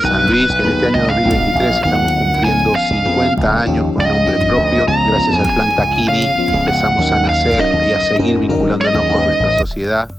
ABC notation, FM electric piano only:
X:1
M:4/4
L:1/16
Q:1/4=99
K:C#mix
V:1 name="FM electric piano"
[F,B,Da]2 z2 [F,B,DG]2 z2 [F,B,DE]2 z2 [F,B,DA]2 z2 | [E,B,CG]2 z2 [E,B,CG]2 z2 [E,CD=G]2 z2 [E,CDGe]2 a2 | [E,B,CG] z [E,B,CE]4- [E,B,CE] z3 [E,B,CE] [E,B,CG]3 [F,CDA]2- | [F,CDA] z [F,CDA]2 z2 [F,CDA] z [F,CDA]2 z [F,CDG] [=G,CDAB]3 z |]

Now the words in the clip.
San Luis, que en este año 2023 estamos cumpliendo 50 años con nombre propio. Gracias al Plan Taquini empezamos a nacer y a seguir vinculándonos con nuestra sociedad